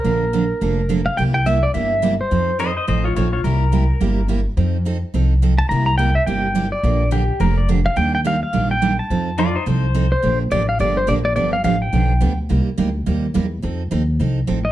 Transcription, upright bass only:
X:1
M:4/4
L:1/8
Q:"Swing" 1/4=212
K:Bb
V:1 name="Upright bass" clef=bass
B,,,4 F,,,4 | C,,4 G,,,4 | F,,4 A,,,2 B,,,2 | C,,4 G,,,4 |
F,,4 C,,4 | C,,4 G,,,4 | B,,,4 F,,,4 | E,,4 B,,,4 |
F,,4 C,,4 | B,,,2 A,,,2 G,,,2 B,,,2 | G,,,2 A,,,2 =B,,,2 D,,2 | C,, z D,,2 E,,2 =E,,2 |
F,,2 E,,2 C,,2 A,,,2 |]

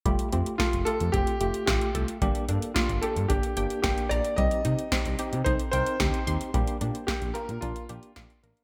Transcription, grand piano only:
X:1
M:4/4
L:1/16
Q:1/4=111
K:Fmix
V:1 name="Grand piano"
z4 F2 A2 G4 G3 z | z4 F2 A2 G4 G2 d2 | e8 c2 c4 z2 | z4 G2 B2 F6 z2 |]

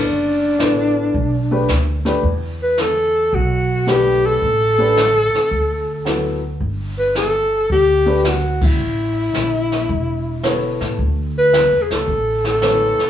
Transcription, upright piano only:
X:1
M:4/4
L:1/8
Q:"Swing" 1/4=110
K:D
V:1 name="Upright piano"
z2 [B,EAd]2 z [A,DGB] z [A,DGB] | z6 [A,DGB]2 | z [A,DGB] z4 [F,B,EA] z | z4 z [A,DGB] z2 |
z6 [B,EAc]2 | z6 [B,EAc]2 |]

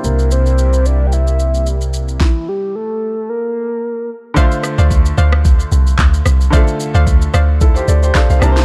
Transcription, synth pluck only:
X:1
M:4/4
L:1/16
Q:"Swing 16ths" 1/4=111
K:Dm
V:1 name="Synth pluck"
z16 | z16 | [cdf] z2 [cdf]3 [cdf]2 z8 | [cdf] z2 [cdf]3 [cdf]2 z8 |]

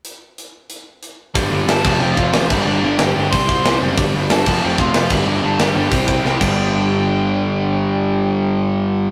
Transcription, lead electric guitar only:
X:1
M:4/4
L:1/8
Q:1/4=184
K:Flyd
V:1 name="Lead electric guitar"
z8 | z2 [Aa]2 [Gg] [Ff]2 [Ee] | [Dd] [Dd] [Gg] [Gg] [cc']3 z | z2 [Aa]2 [Gg] [Ff]2 [Ee] |
[Dd] [Aa] [Gg] [Gg]4 g- | g8- | g8 |]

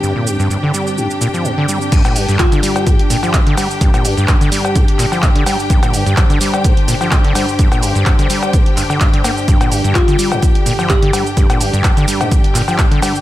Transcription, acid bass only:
X:1
M:4/4
L:1/16
Q:"Swing 16ths" 1/4=127
K:Cdor
V:1 name="Acid bass" clef=bass
G,, B,, G,, G,, G,, D, G,2 G,, z B,, F, G,, D, G, z | G,, B,, G,, G,, z D, G,2 G,, z B,, F, G,, D, G, z | G,, B,, G,, G,, G,, D, G,2 G,, z B,, F, G,, D, G, z | G,, B,, G,, G,, G,, D, G,2 G,, z B,, F, G,, D, G, z |
G,, B,, G,, G,, z D, G,2 G,, z G,, D, G,, D, B, z | G,, B,, G,, G,, z D, G, G,, z2 B,, F, G,, D, G, z | G,, B,, G,, G,, z D, G, G,, z2 B,, F, G,, D, G, z |]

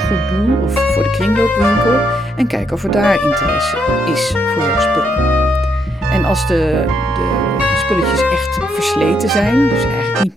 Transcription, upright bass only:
X:1
M:4/4
L:1/8
Q:"Swing" 1/4=140
K:Bbm
V:1 name="Upright bass" clef=bass
D,,4 A,,,3 F,, | B,,,4 F,,,4 | E,,2 B,,2 =G,,2 =D,,2 | C,,3 B,,, =B,,,4 |
B,,,2- (3B,,, C,, A,,, D,,4 | F,,4 B,,,2 B,,2 |]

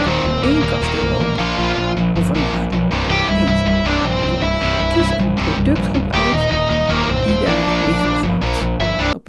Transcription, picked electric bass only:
X:1
M:4/4
L:1/8
Q:1/4=158
K:Bblyd
V:1 name="Picked electric bass" clef=bass
_E,,, E,,, E,,, E,,, E,,, C,,, A,,, B,,, | B,,, B,,, B,,, G,,, B,,, B,,, =B,,, C,,, | C,,, C,,, C,,, C,,, C,,, B,,, C,,, C,,, | C,,, C,,, C,,, B,,, C,,, C,,, B,,, D,,, |
_E,,, E,,, E,,, E,,, E,,, C,,, E,,, B,,, | B,,, B,,, B,,, G,,, B,,, B,,, G,,, C,,, |]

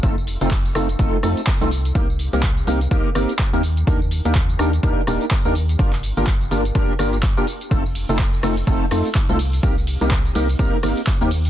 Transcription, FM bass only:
X:1
M:4/4
L:1/16
Q:"Swing 16ths" 1/4=125
K:Cdor
V:1 name="FM bass" clef=bass
F,,,3 F,,,3 F,,,2 F,,, z F,, z2 C,,3 | C,,3 C,,3 C,,2 C,, z G,,, z2 E,,3 | E,,3 E,,3 E,,2 E,, z E,,, z2 E,,3 | G,,,3 G,,,3 G,,,2 G,,, z G,,,3 F,,, z2 |
F,,,3 F,,,3 F,,,2 F,,, z F,, z2 C,,3 | C,,3 C,,3 C,,2 C,, z G,,, z2 E,,3 |]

